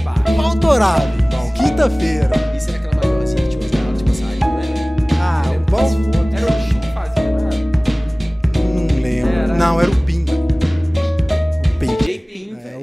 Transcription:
Already playing: fm bass D#2, grand piano G#5
0.16 fm bass C#2, kick, shaker
0.25 fm bass C#2, grand piano G#3 A3 E4 E5, closed hi-hat, high conga, shaker
0.50 shaker
0.61 kick, closed hi-hat, low conga, shaker
0.84 closed hi-hat, high conga, shaker
0.94 fm bass A#1, grand piano E5, snare, closed hi-hat, shaker
1.19 kick, high conga, shaker
1.31 closed hi-hat, low conga, shaker
1.54 shaker
1.59 grand piano F5
1.64 fm bass B1, grand piano A3 C#4 D#4 F#5, kick, closed hi-hat, shaker
1.88 shaker
2.00 closed hi-hat, high conga, shaker
2.22 kick, shaker
2.32 fm bass A1, grand piano D#5, closed hi-hat, shaker
2.36 snare
2.59 shaker
2.68 closed hi-hat, high conga, low conga, shaker
2.92 fm bass G#1, kick, shaker
3.02 fm bass G#1, grand piano B2 F#3 D#4 C#5, kick, closed hi-hat, high conga, shaker
3.26 shaker
3.36 grand piano C5, kick, closed hi-hat, low conga, shaker
3.61 closed hi-hat, high conga, shaker
3.72 fm bass G#1, grand piano F#3 A3 C4, snare, closed hi-hat, shaker
3.95 high conga, shaker
4.07 kick, open hi-hat, low conga, shaker
4.30 shaker
4.41 fm bass C#2, grand piano B3 D#4 E4 G#5, kick, closed hi-hat, shaker
4.63 closed hi-hat, shaker
4.76 closed hi-hat, high conga, shaker
4.98 kick, shaker
5.09 fm bass D#2, snare, closed hi-hat, shaker
5.35 shaker
5.44 closed hi-hat, high conga, low conga, shaker
5.68 fm bass C#2, kick, shaker
5.78 fm bass C#2, grand piano G#3 A3 E4 E5, closed hi-hat, high conga, shaker
6.03 shaker
6.13 kick, closed hi-hat, low conga, shaker
6.36 closed hi-hat, high conga, shaker
6.47 fm bass A#1, grand piano E5, snare, closed hi-hat, shaker
6.71 kick, high conga, shaker
6.82 closed hi-hat, low conga, shaker
7.05 shaker
7.16 fm bass B1, grand piano A3 C#4 D#4 D#5, kick, closed hi-hat, shaker
7.39 shaker
7.51 closed hi-hat, high conga, shaker
7.73 kick, shaker
7.84 fm bass A1, snare, closed hi-hat, shaker
8.09 shaker
8.20 closed hi-hat, high conga, low conga, shaker
8.43 fm bass G#1, kick, shaker
8.54 fm bass G#1, grand piano F#3 B3 D#4, kick, closed hi-hat, high conga, shaker
8.78 shaker
8.89 kick, closed hi-hat, low conga, shaker
9.12 high conga, shaker
9.23 fm bass G#1, grand piano F#3 A3 C4, shaker
9.46 high conga, shaker
9.59 low conga, shaker
9.81 snare, shaker
9.92 fm bass C#2, kick, closed hi-hat, shaker
10.15 shaker
10.27 grand piano B3 D#4 E4, closed hi-hat, high conga, shaker
10.50 kick, shaker
10.60 fm bass E2, snare, closed hi-hat, shaker
10.84 shaker
10.95 grand piano C#5, closed hi-hat, high conga, low conga, shaker
11.18 kick, shaker
11.29 fm bass D#2, grand piano D#5, closed hi-hat, high conga, shaker
11.52 shaker
11.64 kick, closed hi-hat, shaker
11.87 fm bass A#1, grand piano A4, closed hi-hat, high conga, shaker
11.99 fm bass A#1, snare, closed hi-hat, shaker

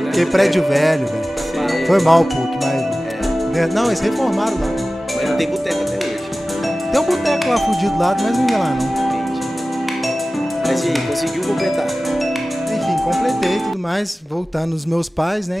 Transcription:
Already playing: tine electric piano G3 C4 D4 E4 B4, string section G3 C4 D4 E4 B4
0.13 mid tom, shaker
0.31 shaker
0.43 string section E3, synth pluck D4, vibraphone D5, shaker
0.73 tine electric piano E3 C4 D4 B4, synth pluck G4, shaker
0.93 shaker
1.06 synth pluck E4, mid tom, shaker
1.23 shaker
1.37 high bongo, shaker
1.52 tine electric piano E3 C4 D4 B4, shaker
1.68 vibraphone B4, synth pluck E5, shaker
1.85 shaker
1.98 synth pluck C5, mid tom, shaker
2.13 tine electric piano E3 C4 D4, shaker
2.17 tine electric piano B4
2.30 vibraphone F#5, shaker
2.61 synth pluck D5, vibraphone E5, shaker
2.77 high bongo, shaker
2.91 string section G3 C4 A4, synth pluck E4, mid tom, shaker
3.20 tine electric piano G3 C4 E4, synth pluck A4, shaker
3.24 tine electric piano A4
3.40 shaker
3.53 synth pluck G4, shaker
3.71 shaker
3.84 mid tom, high bongo, shaker
4.00 tine electric piano G3 C4 E4 A4, shaker
4.15 synth pluck A5, shaker
4.33 shaker
4.46 synth pluck A4, shaker
4.62 tine electric piano G3 C4 E4 C5, shaker
4.77 mid tom, shaker
5.08 synth pluck C5, vibraphone D5, shaker
5.24 tine electric piano G3 C4 E4 A4, shaker
5.38 sub bass E2, string section E3 D4 G4, synth pluck D4, kick, shaker
5.56 closed hi-hat
5.69 tine electric piano G3 D4 E4 B4, synth pluck G4, shaker
5.87 sub bass E2, closed hi-hat, mid tom, shaker
6.01 synth pluck E4, finger snap, shaker
6.18 closed hi-hat
6.32 kick, shaker
6.48 sub bass E2, tine electric piano G3 D4 E4 B4, closed hi-hat, shaker
6.63 vibraphone E5, synth pluck G5, kick, shaker
6.80 closed hi-hat
6.94 sub bass E2, synth pluck D5, kick, shaker
7.08 sub bass G2, tine electric piano G3 D4 E4, closed hi-hat, shaker
7.13 tine electric piano B4
7.26 vibraphone E5, shaker
7.42 sub bass E2, finger snap, mid tom
7.55 synth pluck E5, vibraphone G5, shaker
7.73 closed hi-hat, shaker
7.86 sub bass D2, string section E3 C4 G4 B4, synth pluck D4, kick, shaker
8.04 closed hi-hat
8.15 tine electric piano G3 C4 E4, synth pluck G4, shaker
8.20 tine electric piano B4
8.34 sub bass D2, closed hi-hat, mid tom, shaker
8.48 synth pluck E4, finger snap, shaker
8.65 closed hi-hat
8.79 kick, shaker
8.94 sub bass D2, tine electric piano G3 C4 E4, closed hi-hat, shaker
8.98 tine electric piano B4
9.10 synth pluck D5, kick, shaker
9.27 closed hi-hat
9.41 sub bass D1, synth pluck B4, kick, mid tom, shaker
9.58 closed hi-hat, shaker
9.72 shaker
9.88 finger snap
10.03 synth pluck C5, vibraphone E5, mid tom, shaker
10.19 closed hi-hat, shaker
10.33 sub bass C2, string section D3 E4 B4, synth pluck D4, kick, shaker
10.50 closed hi-hat
10.63 tine electric piano E3 C4 D4 B4, synth pluck G4, shaker
10.81 sub bass C2, closed hi-hat, mid tom, shaker
10.95 synth pluck E4, finger snap, shaker
11.12 closed hi-hat
11.27 kick, shaker
11.42 sub bass C2, tine electric piano E3 C4 D4 B4, closed hi-hat, shaker
11.57 vibraphone D5, synth pluck E5, kick, shaker
11.74 closed hi-hat
11.88 sub bass C2, synth pluck C5, kick, shaker
12.03 sub bass E2, tine electric piano E3 C4 D4, closed hi-hat, shaker
12.08 tine electric piano B4
12.20 vibraphone E5, shaker
12.36 sub bass C2, finger snap, mid tom
12.50 synth pluck D5, shaker
12.67 closed hi-hat, shaker
12.81 sub bass A1, string section C3 A3 G4, synth pluck E4, vibraphone G5, kick, shaker
12.98 closed hi-hat
13.10 tine electric piano G3 C4 E4, synth pluck A4, shaker
13.15 tine electric piano A4
13.29 sub bass A1, closed hi-hat, mid tom, shaker
13.43 synth pluck G4, vibraphone A5, finger snap, shaker
13.59 closed hi-hat

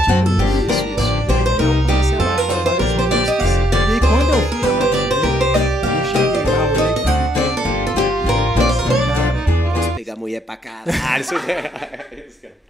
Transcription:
0.07 upright bass F#2, steel-string acoustic guitar D3 A3 C4 F#4 A4
0.26 steel-string acoustic guitar A4
0.37 upright bass G1, steel-string acoustic guitar D3 F3 A#3 D4 G4, violin D4
0.68 upright bass G1, steel-string acoustic guitar D3 F3 A#3 D4 G4 A#4
0.97 upright bass A1, steel-string acoustic guitar D3 F3 A#3 D4 G4 D5
1.28 upright bass A#1, steel-string acoustic guitar D3 F3 A#3 D4 G4 C5
1.46 steel-string acoustic guitar C5
1.58 upright bass C2, steel-string acoustic guitar C3 G3 A#3 D#4 G4 A#4, violin D#4
1.88 steel-string acoustic guitar C3 G3 A#3 D#4 G4
2.18 upright bass F2, steel-string acoustic guitar F3 C4 D#4 A4, violin F4
2.38 steel-string acoustic guitar A#4
2.49 steel-string acoustic guitar F3 C4 D#4 A4 C5
2.66 steel-string acoustic guitar C5
2.78 upright bass A#1, steel-string acoustic guitar D3 F3 A#3 D4 A4 A#4, violin G4
2.99 steel-string acoustic guitar C5
3.11 steel-string acoustic guitar D3 F3 A#3 D4 A4 D5
3.28 steel-string acoustic guitar D#5
3.40 upright bass F1, steel-string acoustic guitar D3 F3 F5
3.44 steel-string acoustic guitar A#3 D4 A4
3.72 steel-string acoustic guitar D3 F3 A#3 D4 A4 D5
4.01 upright bass D2, steel-string acoustic guitar D3 F3 C4 D4 G#4 C5, violin G#4
4.21 steel-string acoustic guitar C5
4.32 steel-string acoustic guitar D3 F3 C4 D4 G#4 A#4, violin G#4
4.52 steel-string acoustic guitar A#4
4.62 upright bass G1, steel-string acoustic guitar D3 F3 B3 D4 G4 B4, violin G4
4.81 steel-string acoustic guitar C5
4.92 steel-string acoustic guitar D3 F3 B3 D4 G4 D5
5.11 steel-string acoustic guitar C5
5.23 upright bass C2, steel-string acoustic guitar C3 G3 A#3 D#4 G4 A#4, violin G4
5.41 steel-string acoustic guitar C5
5.54 steel-string acoustic guitar C3 G3 A#3 D#4 G4 D5
5.83 upright bass G1, steel-string acoustic guitar C3 G3 A#3 D#4 G4 F5
6.13 steel-string acoustic guitar C3 G3 A#3 D#4 G4 D#5
6.35 steel-string acoustic guitar D5
6.44 upright bass A1, steel-string acoustic guitar D#3 G3 C4 G4 A4 C5, violin A4
6.74 steel-string acoustic guitar D#3 G3 C4 G4 A4 D#5
6.96 steel-string acoustic guitar D#5
7.04 upright bass D2, steel-string acoustic guitar D3 A3 C4 F#4 A4 F#5, violin D4
7.35 steel-string acoustic guitar D3 A3 C4 F#4 A4 D5
7.57 steel-string acoustic guitar A4
7.65 upright bass G1, steel-string acoustic guitar D3 F3 A#3 D4 G4, violin F4
7.87 steel-string acoustic guitar A4
7.94 upright bass G1, steel-string acoustic guitar D3 F3 A#3 D4 G4
8.24 upright bass A1, steel-string acoustic guitar D3 F3 A#3 D4 G4
8.29 steel-string acoustic guitar A#4
8.55 upright bass A#1, steel-string acoustic guitar D3 F3 A#3 D4 G4
8.60 steel-string acoustic guitar D5
8.69 steel-string acoustic guitar C5
8.79 steel-string acoustic guitar A#4
8.85 upright bass B1, steel-string acoustic guitar B2 F3 A3 D4 A4, violin D4
8.90 steel-string acoustic guitar D5
9.15 steel-string acoustic guitar B2 F3 A3 D4 A4, violin F4
9.34 violin D#4
9.45 upright bass E2, steel-string acoustic guitar E3 B3 D4 G#4, violin D4
9.64 violin F4
9.75 steel-string acoustic guitar E3 B3 D4 G#4

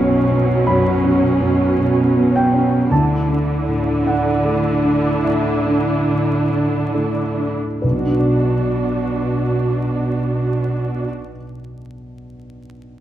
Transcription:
Already playing: grand piano B1 F#2 B3 C#4 F#5 C#6, cello section B2, viola section F#3 C#4
0.31 grand piano C#4
0.67 grand piano F#2 B5
1.04 grand piano C#4
1.41 grand piano F#2
1.78 grand piano C#4
2.17 grand piano B3
2.36 grand piano G5
2.54 grand piano C#4
2.91 grand piano D2 A5, cello section D3, viola section D4 E4
3.30 grand piano D4
3.68 grand piano A2
4.07 grand piano D4 F#5
4.45 grand piano A3
4.84 grand piano D4
5.24 grand piano A2 E5
5.66 grand piano D4
6.07 grand piano A2
6.50 grand piano D4
6.94 grand piano A3
7.40 grand piano D4
7.82 grand piano B1 B4, cello section B2, viola section D4 F#4
7.91 grand piano B2
7.98 grand piano B3
8.05 grand piano D4
8.11 grand piano F#4
8.19 grand piano D5

